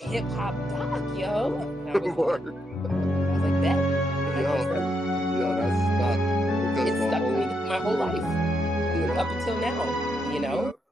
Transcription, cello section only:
X:1
M:3/4
L:1/8
Q:1/4=68
K:F#m
V:1 name="Cello section" clef=bass
B,,2 z4 | C,4 F,2 | G,2 A,2 F,2 | G,2 B,4 |]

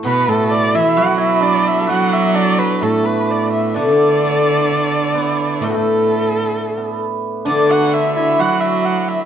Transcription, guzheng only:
X:1
M:2/4
L:1/8
Q:1/4=65
K:none
V:1 name="Guzheng" clef=bass
B,,4 | ^F,4 | D, A, D E | A,,4 |
D,4 |]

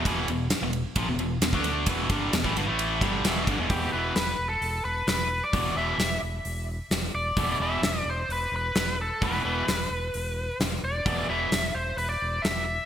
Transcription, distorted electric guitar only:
X:1
M:4/4
L:1/16
Q:1/4=130
K:Em
V:1 name="Distorted electric guitar" clef=bass
[E,,B,,E,]2 [E,,B,,]2 z [E,,B,,]2 z [^A,,=F,] [E,,B,,] [E,,B,,]2 [E,,B,,] [D,=A,D]3 | [E,,B,,E,]2 [G,,D,G,]2 [E,,B,,] [A,,E,] [G,,D,] [A,,E,A,]3 [G,,D,G,]2 [E,,B,,E,]2 [G,,D,] [E,,B,,] | [E,,B,,E,]2 [E,,B,,E,]2 z12 | [E,,B,,E,]2 [E,,B,,E,]2 z12 |
[E,,B,,E,]2 [E,,B,,E,]2 z12 | [E,,B,,E,]2 [E,,B,,E,]2 z12 | [E,,B,,E,]2 [E,,B,,E,]2 z12 |]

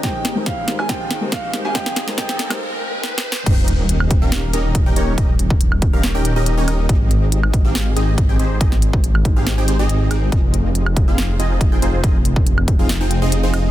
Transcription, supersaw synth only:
X:1
M:4/4
L:1/16
Q:1/4=140
K:Ebmix
V:1 name="Supersaw synth"
[CEGAe]6- [CEGAe] [CEGAf] [CEGAe]6- [CEGAe] [CEGAf] | z4 [CEGAe]4 z8 | [DEGBe]6- [DEGBe] [DEGBf]3 [DEGBe]3 [DEGBg] [DEGBd]2 | z6 z [DEGBf]2 [DEGBg]2 [DEGBe]2 [DEGBd] [DEGBe]2 |
z6 z [CEGAf]3 [CEGAe]3 [CEGAg] [CEGAc]2 | [CEGAe] z6 [CEGAf]2 [CEGAg] [CEGAc] [CEGAe]3 [CEGAg]2 | [Fe]6- [Fe] [CEFAf]3 [CEFAe]3 [CEFAg] [CEFAc]2 | [Ae] z6 [CEFAf]2 [CEFAg]2 [CEFAe]2 [CEFAc] [CEFAe]2 |]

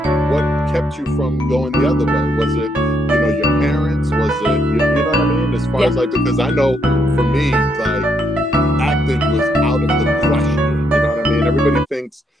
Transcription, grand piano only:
X:1
M:5/8
L:1/16
Q:1/4=88
K:D
V:1 name="Grand piano"
[A,EFc]6 z4 | z2 A4 c2 d2- | d2 z2 A B e2 d c | B6 z4 |
z2 B2 A3 d2 e | e2 f2 e d e2 f d- | d2 c2 d3 e c B |]
V:2 name="Grand piano" clef=bass
z8 z2 | [E,F,B,]2 z8 | [E,F,B,]8- [E,F,B,]2 | [D,A,C]6 z4 |
[C,G,B,]6 z4 | [E,F,B,]6 z2 [E,F,B,]2 | [E,F,B,]6 z4 |]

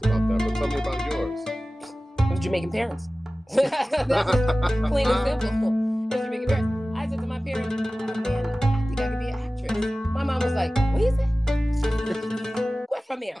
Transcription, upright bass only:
X:1
M:6/8
L:1/8
Q:3/8=56
K:none
V:1 name="Upright bass" clef=bass
A,,,4 z2 | E,,4 z A,,, | A,,,4 z2 | E,,4 z A,,, |
A,,,4 E,,2 | A,,,4 z2 |]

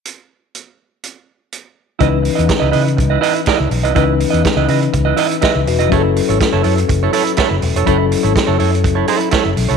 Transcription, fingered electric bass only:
X:1
M:4/4
L:1/16
Q:1/4=123
K:C#m
V:1 name="Fingered electric bass" clef=bass
z16 | C,,3 E,, z C,, C,2 C,,2 z3 C,, B,,, ^B,,, | C,,3 E,, z C,, C,2 C,,2 z3 C,, E,,, ^E,,, | F,,,3 G,,, z F,,, F,,2 F,,,2 z3 F,,, E,,, ^E,,, |
F,,,3 G,,, z F,,, F,,2 F,,,2 z3 F,,, B,,, ^B,,, |]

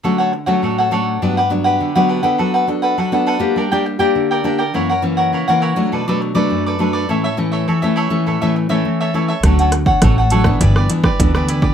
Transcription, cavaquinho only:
X:1
M:4/4
L:1/16
Q:1/4=102
K:D
V:1 name="Cavaquinho"
[DAcf] [Acf] z [Acf] [DAcf] [Acf] [DAcf]2 [DGBf] [GBf] z [GBf]2 [GBf] [DGBf] [GBf] | [DABf] [ABf] z [ABf] [DABf] [ABf] [DABf]2 [D_Bdg] [Bdg] z [Bdg]2 [Bdg] [DBdg] [Bdg] | [E^Acf] [Acf] z [Acf] [EAcf] [Acf] [EAcf]2 [D=ABd] [ABd] z [ABd]2 [ABd] [DABd] [ABd] | [EAce] [Ace] z [Ace] [EAce] [Ace] [EAce]2 [EAce] [Ace] z [Ace]2 [Ace] [EAce] [Ace] |
[DAcf] [Acf] z [Acf] [DAcf] [Acf] [DAcf]2 [EGBd] [GBd] z [GBd]2 [GBd] [EGBd] [GBd] |]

